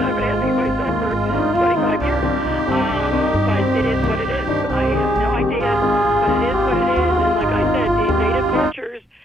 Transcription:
Already playing: trombone G#3, accordion F4
0.19 upright bass G#1
0.41 upright piano D#3 G#3 C4, trombone C4
0.65 upright bass G#1
0.86 upright bass D#2, upright piano D#3 G#3 C4, trombone A#3
1.09 upright bass G#1, trombone G#3
1.31 upright piano D#3 G#3 D4, trombone D#4
1.54 upright bass D#2, trombone F4
1.77 upright piano D#3 G#3 C4, trombone D#4
1.98 upright bass C2, trombone D4, accordion G4
2.21 upright piano D#3 G3 C4, trombone D4
2.44 upright bass C2, trombone D#4
2.67 upright bass G2, upright piano D#3 G3 C4, trombone C4
2.83 trombone D#4
2.90 upright bass C2, trombone D4
3.11 upright piano D#3 G3 C4, trombone D#4
3.34 upright bass G2
3.57 upright piano D#3 G3 C4, trombone C4
3.80 upright bass C2
4.02 upright piano D#3 G3 A#3
4.25 upright bass C2
4.46 upright bass G2, upright piano D#3 G3 D#4, trombone D4
4.68 upright bass C2, trombone C4, accordion G4
4.92 upright piano D#3 G3 C4, trombone G#4
5.15 upright bass A#1
5.37 upright piano D#3 G3 C4, trombone G4
5.53 trombone A#4
5.59 upright bass G#1, accordion F4, trombone G#4
5.82 upright piano D#3 G#3 C4
6.05 upright bass G#1
6.27 upright bass D#2, upright piano D#3 G#3 C4
6.50 upright bass G#1, trombone G4
6.71 upright piano D#3 G#3 C4, trombone F4
6.96 upright bass D#2
7.16 upright piano D#3 G#3 C4
7.41 upright bass G#1, trombone D#4
7.61 upright piano D#3 G#3 C4
7.86 upright bass G#1, trombone F4
8.07 upright bass D#2, upright piano D#3 G#3 C4, trombone G4
8.31 upright bass G#1
8.52 upright piano D#3 G#3 C4, trombone D#4

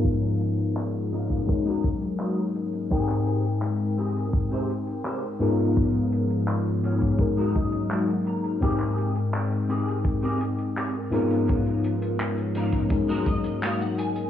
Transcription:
Already playing: clean electric guitar G#2 B3 C#4 D#4 F4 A#4, fm electric piano G#2 B3 D#4 F4 G#4 A#4, analog synth pad G#2 F3 B3 C#4 D#4 A#4
0.04 kick, closed hi-hat
0.22 closed hi-hat
0.40 closed hi-hat
0.59 closed hi-hat
0.76 clap, closed hi-hat
0.95 closed hi-hat
1.12 clean electric guitar G#2 B3 C#4 D#4 F4 A#4, closed hi-hat
1.30 kick, closed hi-hat
1.46 analog synth pad F#3 A#3 C#4 A#4, fm electric piano G#3 C#4 D#4 G#4 A#4, kick, closed hi-hat
1.65 clean electric guitar G#3 D#4 F#4 A#4, closed hi-hat
1.83 kick, closed hi-hat
2.01 muted clean electric guitar stroke, closed hi-hat
2.19 clean electric guitar G#3 D#4 F#4 A#4, clap, closed hi-hat
2.38 closed hi-hat
2.55 muted clean electric guitar stroke, closed hi-hat
2.73 closed hi-hat
2.90 fm electric piano G#2 C4 D#4 A#4 G5, analog synth pad G#3 C4 G5, clean electric guitar C4 G4 G#4 A#4, kick, closed hi-hat
3.08 clap, closed hi-hat
3.27 closed hi-hat
3.46 closed hi-hat
3.62 clap, closed hi-hat
3.80 closed hi-hat
3.97 clean electric guitar C4 G4 G#4 A#4, closed hi-hat
4.16 closed hi-hat
4.33 kick, closed hi-hat
4.51 clean electric guitar C4 G4 G#4 C5, closed hi-hat
4.69 closed hi-hat
4.87 muted clean electric guitar stroke, closed hi-hat
5.04 clean electric guitar C4 G4 G#4 C5, clap, closed hi-hat
5.22 closed hi-hat
5.39 fm electric piano G#2 B3 D#4 F4 G#4 A#4, clean electric guitar G#2 B3 C#4 D#4 F4 A#4, analog synth pad G#2 F3 B3 C#4, closed hi-hat
5.59 closed hi-hat
5.77 kick, closed hi-hat
5.94 closed hi-hat
6.12 closed hi-hat
6.30 closed hi-hat
6.48 clap, closed hi-hat
6.66 closed hi-hat
6.83 clean electric guitar G#2 B3 C#4 D#4 F4 C#5, closed hi-hat
7.01 kick, closed hi-hat
7.18 analog synth pad F#3 A#3 D#4, fm electric piano G#3 C#4 D#4 G#4 A#4, kick, closed hi-hat
7.36 clean electric guitar G#3 D#4 F#4 A#4, closed hi-hat
7.55 clean electric guitar D#5, kick, closed hi-hat
7.72 muted clean electric guitar stroke, closed hi-hat
7.90 clean electric guitar G#3 D#4 F#4 A#4 F#5, clap
8.10 closed hi-hat
8.26 clean electric guitar A#5, muted clean electric guitar stroke, closed hi-hat
8.44 closed hi-hat
8.60 fm electric piano G#2 C4 D#4 A#4 G5, analog synth pad G#3 C4 G5, clean electric guitar C4 G4 G#4 A#4, kick, closed hi-hat
8.79 clap, closed hi-hat
8.98 closed hi-hat
9.16 closed hi-hat
9.34 clap, closed hi-hat
9.52 closed hi-hat
9.69 clean electric guitar C4 G4 G#4 A#4, closed hi-hat
9.88 closed hi-hat
10.05 kick, closed hi-hat
10.23 clean electric guitar C4 G4 G#4 A#4, closed hi-hat
10.41 closed hi-hat
10.59 muted clean electric guitar stroke, closed hi-hat
10.76 clean electric guitar C4 G4 G#4 A#4, clap, closed hi-hat
10.94 closed hi-hat
11.10 fm electric piano G#2 B3 D#4 F4 G#4 A#4, analog synth pad G#2 F3 B3 C#4, clean electric guitar G#2 B3 C#4 D#4 F4 A#4, closed hi-hat
11.31 closed hi-hat
11.48 kick, closed hi-hat
11.66 closed hi-hat
11.84 closed hi-hat
12.02 closed hi-hat
12.20 clap, closed hi-hat
12.38 closed hi-hat
12.55 clean electric guitar G#2 B3 C#4 D#4 F4 A#4, closed hi-hat
12.72 kick, closed hi-hat
12.89 analog synth pad F#3 A#3 D#4 A#4, fm electric piano G#3 C#4 D#4 G#4 A#4, kick, closed hi-hat
13.08 clean electric guitar G#3 D#4 F#4 A#4, closed hi-hat
13.26 clean electric guitar D#5, kick, closed hi-hat
13.44 muted clean electric guitar stroke, closed hi-hat
13.62 clean electric guitar G#3 D#4 F#4 A#4 F5, clap, closed hi-hat
13.81 clean electric guitar F#5, closed hi-hat
13.98 clean electric guitar G#5, muted clean electric guitar stroke, closed hi-hat
14.16 closed hi-hat

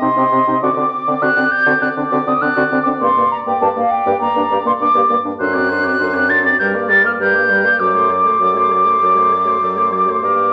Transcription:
Already playing: oboe D#5
0.01 bassoon C3, french horn C4, clarinet D#4, flute C6
0.16 bassoon C3, french horn C4, clarinet G4
0.32 bassoon C3, clarinet C4, french horn C4
0.47 bassoon C3, french horn C4, clarinet D#4
0.62 bassoon D3, french horn C4, clarinet F#4, oboe D5, flute D6
0.77 bassoon D3, clarinet C4, french horn C4
1.07 bassoon D3, clarinet C4, french horn C4
1.22 bassoon D3, french horn C4, clarinet F#4, flute F#6
1.37 bassoon D3, clarinet C4, french horn C4
1.51 flute G6
1.66 bassoon D3, french horn C4, clarinet F#4
1.82 bassoon D3, clarinet C4, french horn C4, flute F#6
1.97 bassoon D3, french horn C4, clarinet D4
2.11 bassoon D3, french horn C4, clarinet F#4, flute D6
2.26 bassoon D3, clarinet C4, french horn C4, flute D#6
2.41 bassoon D3, french horn C4, clarinet D4, flute F#6
2.57 bassoon D3, french horn C4, clarinet F#4
2.71 bassoon D3, clarinet C4, french horn C4
2.83 french horn C4, clarinet D4, flute D6
2.87 bassoon D3
3.01 bassoon G2, french horn A#3, clarinet G4, flute C6
3.16 bassoon G2, clarinet A#3, french horn A#3
3.31 flute A#5
3.46 bassoon G2, clarinet A#3, french horn A#3, flute G5
3.61 bassoon G2, french horn A#3, clarinet G4, flute A5
3.76 bassoon G2, french horn A#3, clarinet A#3, flute F5
3.91 flute G5
4.06 bassoon G2, french horn A#3, clarinet G4
4.21 bassoon G2, french horn A#3, clarinet A#3, flute A#5
4.35 bassoon G2, french horn A#3, clarinet D4
4.50 bassoon G2, french horn A#3, clarinet G4
4.65 bassoon G2, french horn A#3, clarinet A#3, flute C6
4.80 bassoon G2, french horn A#3, clarinet D4, flute D6
4.95 bassoon G2, french horn A#3, clarinet G4
5.10 bassoon G2, french horn A#3, clarinet A#3
5.25 bassoon G2, french horn A#3, clarinet D4
5.39 bassoon F#2, french horn D4, clarinet A4, oboe C5, flute F#6
5.54 french horn C4, clarinet F#4, oboe D5
5.69 french horn D4, clarinet A4, oboe C5
5.84 french horn C4, clarinet F#4, oboe D5
5.98 bassoon F#2, french horn D4, clarinet A4, oboe C5
6.14 french horn C4, clarinet F#4, oboe D5
6.29 french horn D4, clarinet A4, oboe C5, flute A6
6.45 french horn C4, clarinet F#4, oboe D5
6.59 bassoon G2, french horn G3, clarinet G4, oboe A#4, flute G6
6.74 french horn A#3, clarinet A#4, oboe D5
6.89 french horn G3, clarinet G4, oboe A#4, flute A6
7.05 french horn A#3, clarinet A#4, oboe D5, flute F6
7.20 bassoon G2, french horn G3, clarinet G4, oboe A#4, flute G6
7.34 french horn A#3, clarinet A#4, oboe D5
7.49 french horn G3, clarinet G4, oboe A#4
7.65 french horn A#3, clarinet A#4, oboe D5
7.79 bassoon F#2, french horn F#3, clarinet A4, oboe D5, flute D6
7.94 french horn A3, clarinet F#4, oboe C5
8.09 french horn F#3, clarinet A4, oboe D5
8.25 french horn A3, clarinet F#4, oboe C5
8.40 bassoon F#2, french horn F#3, clarinet A4, oboe D5
8.55 french horn A3, clarinet F#4, oboe C5
8.70 french horn F#3, clarinet A4, oboe D5
8.85 french horn A3, clarinet F#4, oboe C5
9.00 bassoon F#2, french horn F#3, clarinet A4, oboe D5
9.16 french horn A3, clarinet F#4, oboe C5
9.30 french horn F#3, clarinet A4, oboe D5
9.46 french horn A3, clarinet F#4, oboe C5
9.61 bassoon F#2, french horn F#3, clarinet A4, oboe D5
9.76 french horn A3, clarinet F#4, oboe C5
9.91 french horn F#3, clarinet A4, oboe D5
10.07 french horn A3, clarinet F#4, oboe C5
10.22 bassoon G2, french horn A#3, clarinet G4, oboe A#4, flute D6

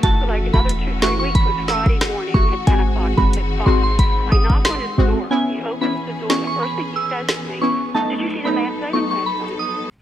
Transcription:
Already playing: string section A3
0.03 808-style bass F#1, string section E3 C#4 F#4, synth stab A3 E4 F#4, synth bell A5, kick, closed hi-hat
0.53 808-style bass E1, synth stab A3 E4 F#4, synth bell B5, kick
0.69 closed hi-hat
1.02 808-style bass F#1, synth stab A3 E4 F#4, synth bell C#6, snare
1.19 synth bell C#6
1.35 synth bell B5, kick, closed hi-hat
1.68 synth bell E6, snare
1.86 kick
2.01 cross-stick, snare, closed hi-hat
2.34 808-style bass F#1, synth stab A3 E4 F#4, synth bell C#6, kick
2.67 808-style bass G#1, string section D#3 G#3 C4, synth stab G#3 C4 F#4, synth bell G#5, kick, closed hi-hat
3.17 808-style bass F#1, synth stab G#3 C4 F#4, synth bell B5, kick
3.33 closed hi-hat
3.66 808-style bass G#1, synth stab G#3 C4 F#4, synth bell C6
3.83 synth bell C6
3.99 synth bell B5, kick, closed hi-hat
4.32 synth bell D#6, kick
4.50 kick
4.65 synth bell C6, cross-stick, snare, closed hi-hat
4.98 808-style bass G#1, synth stab G#3 C4 F#4
5.30 string section E3 B3 C#4 G#4, synth stab B3 C#4 E4, synth bell G#5
5.81 synth stab B3 C#4 E4, synth bell B5
6.29 synth stab B3 C#4 E4, synth bell C#6, snare
6.47 synth bell C#6
6.63 synth bell B5
6.96 synth bell E6
7.29 snare
7.61 synth stab B3 C#4 E4, synth bell C#6
7.94 string section F#3 D#4 A4, synth stab A3 B3 D#4, synth bell A5
8.45 synth stab A3 B3 D#4, synth bell B5
8.93 synth stab A3 B3 D#4, synth bell C#6
9.11 synth bell C#6
9.26 synth bell B5
9.59 synth bell D#6

